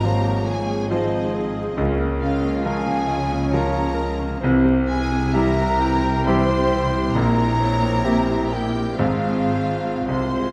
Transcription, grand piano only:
0.00 1.74 G#1 medium
0.00 1.74 G#2 medium
0.00 0.87 F3 soft
0.05 0.87 F4 soft
0.05 0.88 C5 soft
0.91 1.74 F3 medium
0.91 1.74 F4 medium
0.91 1.74 C5 medium
1.77 4.39 C#2 medium
1.77 4.39 C#3 medium
2.65 3.49 F3 soft
2.65 3.49 F4 medium
2.65 3.50 A#4 medium
3.53 4.39 F3 medium
3.53 4.40 F4 medium
3.53 4.40 A#4 medium
4.43 7.12 C2 medium
4.43 7.12 C3 medium
5.33 6.22 G3 medium
5.33 6.22 E4 medium
5.33 6.22 G4 medium
6.27 7.12 G3 medium
6.27 7.12 E4 medium
6.27 7.13 G4 medium
7.15 8.96 A#1 medium
7.15 8.96 A#2 medium
8.04 8.96 C4 soft
8.04 8.96 E4 medium
8.04 8.96 G4 medium
8.99 10.05 G#1 medium
8.99 10.05 G#2 medium
8.99 10.05 C4 medium
8.99 10.05 F4 soft
8.99 10.05 G#4 soft
10.08 10.52 C2 medium
10.08 10.52 C3 medium

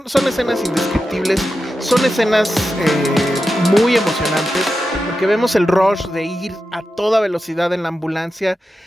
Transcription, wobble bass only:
0.17 0.62 D2 loud
0.65 1.22 D2 loud
1.25 1.52 C2 medium
1.55 1.82 C2 loud
1.85 2.12 D2 medium
2.15 2.72 A1 loud
2.75 3.15 C2 medium
3.17 3.79 C2 loud
3.79 4.05 B1 loud
4.07 4.52 D2 loud
4.67 4.95 D1 loud

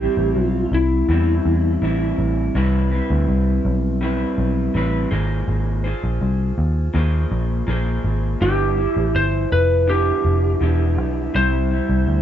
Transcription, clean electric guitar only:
0.00 1.09 G3 soft
0.00 1.10 C4 soft
0.00 1.11 E4 soft
1.09 1.81 E3 medium
1.09 1.83 G3 medium
1.09 1.84 C4 medium
1.09 1.85 E4 medium
1.82 2.55 E3 medium
1.82 2.55 G3 medium
1.82 2.56 C4 medium
1.82 2.56 E4 medium
2.55 2.92 C3 medium
2.55 2.92 E3 medium
2.55 2.92 G3 medium
2.55 2.92 C4 medium
2.55 2.91 E4 medium
2.55 2.90 B4 medium
2.91 4.00 G3 soft
2.91 4.02 C4 medium
2.91 4.02 E4 medium
2.91 4.02 B4 medium
4.01 4.73 G3 medium
4.01 4.75 C4 medium
4.01 4.75 E4 medium
4.01 4.76 B4 medium
4.74 5.11 G3 medium
4.74 5.12 C4 medium
4.74 5.11 E4 medium
4.74 5.10 B4 medium
5.11 5.86 G#3 medium
5.11 5.86 A#3 medium
5.11 5.87 F4 medium
5.11 5.84 G#4 medium
5.11 5.83 C5 medium
5.84 6.94 F4 soft
5.84 6.95 G#4 soft
5.84 6.95 C5 medium
6.94 7.65 A#3 medium
6.94 7.67 F4 medium
6.94 7.68 G#4 medium
6.94 7.69 C5 medium
7.67 8.41 A#3 medium
7.67 8.42 F4 medium
7.67 8.42 G#4 medium
7.67 8.43 C5 medium
8.40 8.78 G2 medium
8.40 8.78 D3 medium
8.40 8.78 F3 medium
8.40 8.79 B3 medium
8.40 8.76 E4 medium
8.77 9.87 F3 soft
8.77 9.90 E4 medium
9.87 10.59 D3 medium
9.87 10.61 F3 medium
9.87 10.62 B3 medium
9.87 10.63 E4 medium
10.61 11.34 D3 medium
10.61 11.35 F3 medium
10.61 11.37 B3 medium
10.61 11.36 E4 medium
11.34 11.71 C3 medium
11.34 11.72 G3 medium
11.34 11.69 E4 medium
11.71 12.21 G3 soft
11.71 12.21 E4 soft

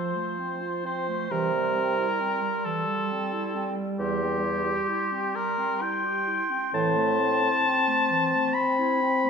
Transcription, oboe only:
0.00 0.83 C5 medium
0.86 1.33 C5 medium
1.31 2.66 A#4 medium
2.65 3.72 A4 medium
4.00 5.36 G4 medium
5.35 5.83 A#4 medium
5.82 6.73 G5 medium
6.74 8.55 A5 loud
8.53 9.30 B5 loud

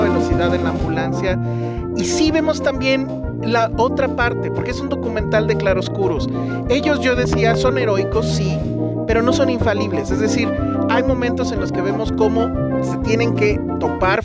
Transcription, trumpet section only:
0.00 0.75 F4 medium
0.78 1.09 G4 medium
1.11 1.77 F4 medium
1.78 1.85 A4 medium
1.93 2.01 A#4 soft
2.09 2.24 F4 soft
2.26 2.41 G4 medium
2.40 2.58 A4 medium
2.58 2.65 C5 soft
2.75 3.09 A4 medium
3.23 3.30 A#4 medium
3.39 3.47 A4 medium
3.56 3.63 G4 soft
3.73 3.80 F4 medium
3.89 3.96 G4 soft
4.05 4.12 A4 soft
4.21 4.67 A#4 medium
4.70 5.03 C5 medium
5.03 5.68 A#4 medium
5.68 5.84 D5 medium
5.83 6.00 D#5 medium
6.00 6.08 A#4 medium
6.17 6.24 C5 medium
6.33 6.41 D5 medium
6.48 6.55 F5 medium
6.65 7.11 D5 medium
7.15 7.22 D#5 medium
7.31 7.39 D5 medium
7.47 7.63 C5 medium
7.63 7.79 A#4 medium
7.80 7.87 C5 medium
7.97 8.12 D5 medium
8.13 8.62 D#5 medium
9.60 9.68 A#4 medium
9.76 9.83 C5 medium
9.93 10.00 G4 medium
10.09 10.17 A4 medium
10.26 10.33 A#4 medium
10.42 10.57 D5 medium
10.58 10.74 E5 medium
10.75 10.91 D5 medium
10.92 11.06 C5 medium
11.57 11.64 A#4 medium
11.74 11.88 C5 medium
11.90 11.97 G4 medium
12.06 12.13 A4 medium
12.21 12.29 C5 medium
12.38 12.45 E5 medium
12.54 12.69 D5 medium
12.70 12.85 C5 medium
12.86 12.94 A4 medium
13.03 13.10 A#4 medium
13.19 13.26 D5 medium
13.36 13.43 A4 medium
13.52 13.59 A#4 medium
13.67 13.75 A4 medium
13.85 14.00 A#4 medium
14.00 14.16 A4 medium

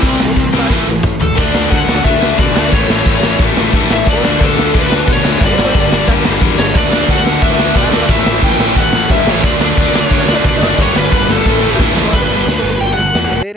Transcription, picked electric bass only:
0.02 0.14 C2 loud
0.19 0.31 C2 medium
0.36 0.48 C2 medium
0.54 0.65 C2 medium
0.70 0.82 A1 medium
0.87 0.99 A1 medium
1.03 1.15 A2 medium
1.21 1.32 E1 medium
1.37 1.49 D2 loud
1.54 1.65 D2 medium
1.71 1.83 D2 medium
1.88 1.99 D2 medium
2.04 2.16 D2 loud
2.22 2.33 D2 medium
2.38 2.50 B2 medium
2.55 2.67 D2 medium
2.72 2.83 A1 loud
2.89 3.00 A1 medium
3.05 3.17 A1 medium
3.23 3.34 A1 medium
3.40 3.51 A1 loud
3.57 3.68 A1 medium
3.72 3.84 G2 medium
3.90 4.01 A1 medium
4.06 4.17 D2 loud
4.24 4.35 D2 medium
4.41 4.52 D2 loud
4.58 4.69 D2 loud
4.75 4.85 D2 loud
4.90 5.02 D2 medium
5.07 5.19 B2 medium
5.25 5.36 D2 medium
5.41 5.52 G1 loud
5.58 5.69 G1 medium
5.75 5.86 G1 loud
5.92 6.03 G1 medium
6.07 6.19 G1 loud
6.26 6.37 G1 medium
6.42 6.53 E2 medium
6.59 6.76 G1 medium
6.75 6.86 D2 loud
6.91 7.03 D2 medium
7.08 7.19 D2 medium
7.24 7.36 D2 medium
7.42 7.53 D2 loud
7.59 7.70 D2 medium
7.75 7.87 B2 medium
7.91 8.03 D2 medium
8.09 8.20 A1 loud
8.26 8.37 A1 medium
8.41 8.53 A1 loud
8.59 8.70 A1 medium
8.75 8.87 A1 loud
8.91 9.03 A1 medium
9.10 9.21 G2 medium
9.25 9.43 A1 medium
9.43 9.55 D2 loud
9.59 9.71 D2 loud
9.77 9.88 D2 loud
9.93 10.04 D2 loud
10.10 10.22 D2 loud
10.26 10.38 D2 medium
10.44 10.55 B2 medium
10.60 10.72 F#1 medium
10.79 10.90 G1 loud
10.95 11.06 G1 medium
11.11 11.23 G1 medium
11.28 11.40 G1 loud
11.45 11.57 A1 medium
11.61 11.73 A1 medium
11.78 11.90 G2 medium
11.95 12.07 A1 medium
12.12 12.25 G1 medium
12.28 12.41 G1 medium
12.46 12.58 D2 medium
12.63 12.75 G1 medium
12.81 12.93 G1 medium
12.97 13.10 G1 medium
13.14 13.26 E2 medium
13.31 13.43 E1 medium

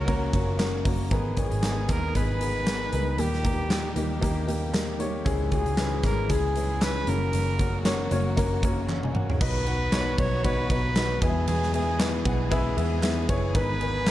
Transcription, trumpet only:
0.00 0.60 A#4 loud
1.38 1.92 G#4 medium
1.91 2.16 A#4 medium
2.16 3.21 B4 medium
3.19 4.23 G4 medium
5.54 6.01 G#4 medium
6.06 6.33 A#4 medium
6.31 6.84 G#4 medium
6.83 7.10 B4 loud
7.09 8.12 A#4 medium
9.42 10.20 B4 loud
10.19 10.46 C#5 loud
10.44 11.23 B4 loud
11.22 11.48 G#4 medium
11.48 11.72 G#4 medium
11.74 12.22 G#4 medium
13.56 14.10 B4 loud

